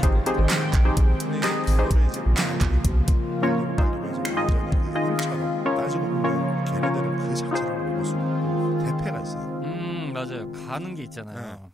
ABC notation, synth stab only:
X:1
M:4/4
L:1/16
Q:1/4=128
K:Fm
V:1 name="Synth stab"
[CEGAc] z [CEGAc]3 z2 [CEGAc]3 z2 [CEGAe]2 z [CEGAc] | z12 z [B,DFBd]2 z | [EFAc]3 z2 [EFAe]3 z2 [EFAe]3 z3 | [DFBd]3 z2 [DFBd]3 z2 [DFBd]3 z3 |
[EFAc]16- | [EFAc]16 |]